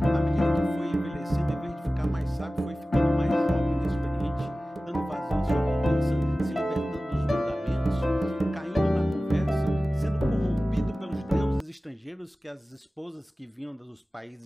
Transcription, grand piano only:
<<
  \new Staff \with { instrumentName = "Grand piano" } { \time 4/4 \key d \dorian \tempo 4 = 82 << { <f d' e' c''>8 <f d' e' c''>4 r2 r8 | <f d' e' c''>8 <f d' e' c''>4 r4 r16 <g'' b''>16 <f'' a''>16 <e'' g''>16 <d'' f''>16 <c'' e''>16~ | <c'' e''>16 r2. r8. | r1 | } \\ { r1 | r2. r8 <c' a'>8 | c''4 <a' e''>4 <f' d''>4 <e' c''>4 | <g' d''>4 <g' e''>2 r8 <cis' a'>8 | } >> }
  \new Staff \with { instrumentName = "Grand piano" } { \time 4/4 \key d \dorian r1 | r1 | <f c' e'>8 r2. r8 | <g bes d'>4. r8 <g b cis'>2 | }
>>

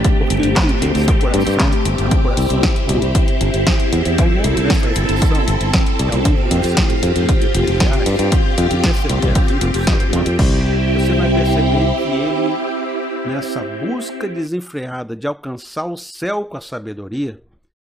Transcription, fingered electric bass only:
\new Staff \with { instrumentName = "Fingered electric bass" } { \clef bass \time 4/4 \key c \major \tempo 4 = 116 r8 g,,16 g,,16 r8 d,16 d,16 r8 g,16 g,16 r8 g,,16 g,,16 | r8 c,16 c,16 r8 c,16 c,16 r8 g,,16 g,,16 r8 e,16 e,16 | r8 c,16 c,16 r8 g,,16 g,,16 r8 g,,16 g,,16 r8 c,16 c,16 | r8 f,16 f,16 r8 f,16 f,16 r8 f,,16 f,,16 r8 g,16 g,16 |
r8 f,16 f,16 r8 c,16 c,16 r8 f,,16 f,,16 r8 f,16 f,16 | c,2. r4 | r1 | }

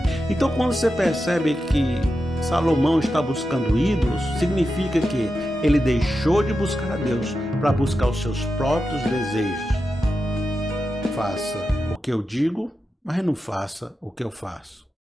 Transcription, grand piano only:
\new Staff \with { instrumentName = "Grand piano" } { \time 6/8 \key gis \minor \tempo 4. = 60 e8 b8 gis'8 b8 e'8 b8 | b,8 b8 gis'8 b8 e'8 b8 | cis8 gis8 gis'8 gis8 e'8 gis8 | gis,8 gis8 gis'8 gis8 e'8 gis8 |
gis8 dis'8 b'8 b8 gis'4 | dis8 dis'8 b'8 dis'8 gis'8 dis'8 | }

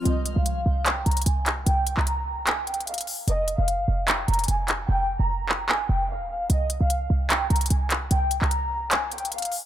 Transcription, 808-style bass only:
\new Staff \with { instrumentName = "808-style bass" } { \clef bass \time 4/4 \key c \phrygian \tempo 4 = 149 c,8. c,8. c,4 c,8 c,4 | c,8. c,2. r16 | f,,8. f,,8 g,,16 f,,4 f,,8 f,,4 | f,,8. f,,4~ f,,16 aes,,8 f,,8. ees,,8. |
c,8. c,8. c,4 c,8 c,4 | c,8. c,2. r16 | }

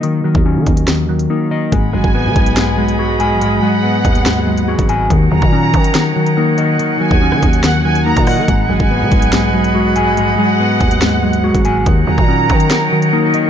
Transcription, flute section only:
\new Staff \with { instrumentName = "Flute section" } { \time 4/4 \key aes \dorian \tempo 4 = 142 r1 | <aes' ees'' ges'' ces'''>1~ | <aes' ees'' ges'' ces'''>1 | <ees' bes' des'' ges''>1~ |
<ees' bes' des'' ges''>1 | <aes' ees'' ces'''>1~ | <aes' ees'' ces'''>1 | <ees' bes' des''>1 | }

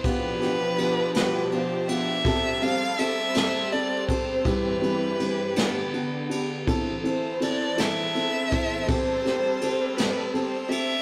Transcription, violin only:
\new Staff \with { instrumentName = "Violin" } { \time 6/8 \key c \major \tempo 4. = 54 b'4. b'8 c''8 e''8~ | e''8 f''8 e''4 d''8 c''8 | b'2~ b'8 r8 | r8 c''8 d''8 e''4. |
c''4. b'8 c''8 e''8 | }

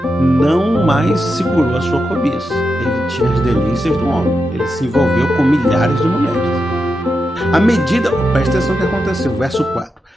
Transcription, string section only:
\new Staff \with { instrumentName = "String section" } { \time 7/8 \key f \lydian \tempo 4 = 85 << { <c' f'>2.~ <c' f'>8 | <a g'>2.~ <a g'>8 | <c' f'>2.~ <c' f'>8 | <a g'>2.~ <a g'>8 | } \\ { f2.~ f8~ | f2.~ f8~ | f2.~ f8~ | f2.~ f8 | } >> }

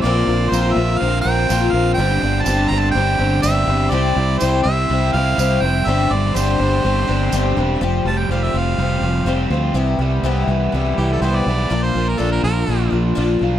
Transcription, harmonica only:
\new Staff \with { instrumentName = "Harmonica" } { \time 4/4 \key g \dorian \tempo 4 = 124 d''4 c''8 e''8 f''8 g''4 f''8 | g''4 a''8 bes''16 a''16 g''4 e''4 | d''4 c''8 e''4 f''4 g''8 | e''8 d''8 c''2~ c''8 r8 |
\key f \lydian r8 a''16 g''16 f''16 e''16 f''2 r8 | r2 r8 g'16 a'16 c''16 d''8.~ | d''16 c''8 bes'16 a'16 bes'16 bes'4 r4. | }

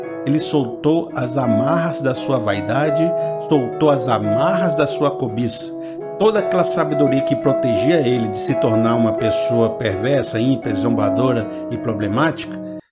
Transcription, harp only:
<<
  \new Staff \with { instrumentName = "Harp" } { \time 3/4 \key cis \minor \tempo 4 = 85 << { <b' cis'' e''>2 e''4 | gis''8 fis''16 dis''16 e''8 dis''8 cis''16 a'16 bis'8 | e''2. | a''8 g''16 e''16 fis''16 dis''16 e''8 dis''8 cis''8 |
gis''16 e''16 fis''8 e''8 dis''8 cis''4 | fis''8 e''8 dis''8 cis''8 bis'4 | } \\ { <e' gis' a'>2 <a' cis''>4 | <bis' dis''>2. | <gis' cis''>2. | <cis'' e''>2. |
<cis'' e''>4 <gis' cis''>4 <e' gis'>4 | cis''4 <fis' a'>4 <fis' gis'>4 | } >> }
  \new Staff \with { instrumentName = "Harp" } { \clef bass \time 3/4 \key cis \minor <a,, gis cis'>8 <e gis cis'>4 <e gis cis'>4 <e gis cis'>8 | bis,,8 <dis gis dis'>4 <dis gis dis'>4 <dis gis dis'>8 | cis,8 <e gis cis'>4 <e gis cis'>4 <e gis cis'>8 | cis,8 <g ais cis'>4 <g ais cis'>4 <g ais cis'>8 |
cis,8 <e gis cis'>4 <e gis cis'>4 <e gis cis'>8 | e,8 <e gis cis'>8 fis,8 <cis a dis'>8 gis,8 <fis gis dis'>8 | }
>>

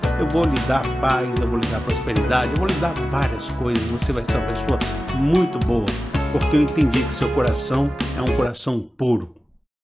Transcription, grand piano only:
<<
  \new Staff \with { instrumentName = "Grand piano" } { \time 4/4 \key cis \phrygian \tempo 4 = 113 <a d' fis' b'>1 | <gis cis' e' ais' b'>1 | <a e' fis' cis''>2.~ <a e' fis' cis''>8 <gis cis' eis' cis''>8~ | <gis cis' eis' cis''>2.~ <gis cis' eis' cis''>8 <gis cis' eis' cis''>8 | }
  \new Staff \with { instrumentName = "Grand piano" } { \clef bass \time 4/4 \key cis \phrygian b,4. r2 r8 | cis4. r2 r8 | r2. r8 cis8~ | cis4 r2. | }
>>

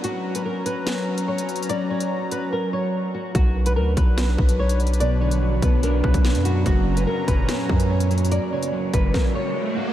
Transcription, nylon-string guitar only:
\new Staff \with { instrumentName = "Nylon-string guitar" } { \time 4/4 \key fis \phrygian \tempo 4 = 145 fis'8. b'16 ais'8 b'4. cis''8 r8 | d''8 cis''4 b'8 ais'8 cis''4 fis'8 | fis'8. b'16 ais'8 b'4. cis''8 r8 | d''8 cis''4 b'8 ais'8 b'4 fis'8 |
fis'8. b'16 ais'8 b'4. cis''8 r8 | d''8 cis''4 b'8 ais'8 cis''4 fis'8 | }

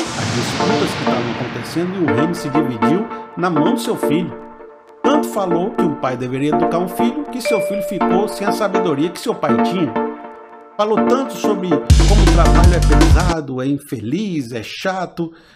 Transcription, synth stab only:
\new Staff \with { instrumentName = "Synth stab" } { \time 4/4 \key bes \major \tempo 4 = 162 r4. <bes d' f' a'>16 <bes d' f' a'>16 r8. <bes d' f' a'>16 r4 | r4. <bes d' f' a'>16 <bes d' f' a'>16 r8. <bes d' f' a'>16 r8 <bes d' f' a'>16 r16 | r4. <bes d' f' a'>16 <bes d' f' a'>16 r8. <bes d' f' a'>16 r4 | r4. <bes d' f' a'>16 <bes d' f' a'>16 r8. <bes d' f' a'>16 r8 <bes d' f' a'>16 r16 |
r4. <bes d' f' a'>16 <bes d' f' a'>16 r8. <bes d' f' a'>16 r4 | r4. <bes d' f' a'>16 <bes d' f' a'>16 r8. <bes d' f' a'>16 r8 <bes d' f' a'>16 r16 | r4. <bes d' f' a'>16 <bes d' f' a'>16 r8. <bes d' f' a'>16 r4 | r4. <bes d' f' a'>16 <bes d' f' a'>16 r8. <bes d' f' a'>16 r8 <bes d' f' a'>16 r16 |
r4. <bes d' f' a'>16 <bes d' f' a'>16 r8. <bes d' f' a'>16 r4 | }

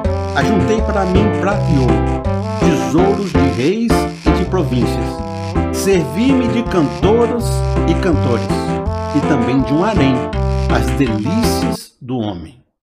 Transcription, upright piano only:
\new Staff \with { instrumentName = "Upright piano" } { \time 4/4 \key c \major \tempo 4 = 163 r4 <c' f' a'>8 r4. <d' f' a'>8 r8 | r4 <c' e' g'>8 r4. <c' e' g'>8 r8 | <c' f' a'>8 r8 <c' f' a'>8 r4 <d' f' a'>8 r8 <d' f' a'>8 | r4 <c' e' g'>8 r4. <c' e' g'>8 r8 |
r4 <c' f' a'>8 r4. <d' f' a'>8 r8 | r4 <c' e' g'>8 r4. <c' e' g'>8 r8 | r4 <c' f' a'>8 r4. <d' f' a'>8 r8 | r4 <c' e' g'>8 r4. <c' e' g'>8 r8 | }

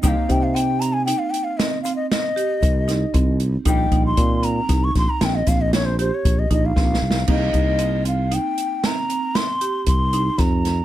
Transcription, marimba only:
\new Staff \with { instrumentName = "Marimba" } { \time 7/4 \key c \minor \tempo 4 = 116 ees'8 ees'8 c'8 c'8 ees'4 c'8 c'4 g'4 ees'8 c'4 | ees'8 ees'8 c'8 c'8 ees'4 c'8 c'4 g'4 ees'8 c'4 | ees'8 ees'8 c'8 c'8 ees'4 c'8 c'4 g'4 ees'8 c'4 | }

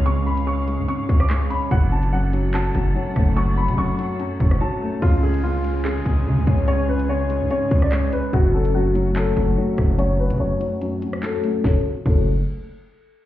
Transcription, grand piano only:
\new Staff \with { instrumentName = "Grand piano" } { \time 4/4 \key fis \minor \tempo 4 = 145 cis'''8 b''8 cis'''4 cis'''8. d'''16 cis'''8 b''8 | fis''8 a''8 fis''4 a''2 | cis'''8 b''8 cis'''2 a''4 | eis'8 gis'8 eis'4 gis'2 |
cis''8 b'8 cis''4 cis''8. d''16 cis''8 b'8 | fis'8 a'8 fis'4 a'2 | cis''8 b'8 cis''2 a'4 | a'8 r8 a'8 r2 r8 | }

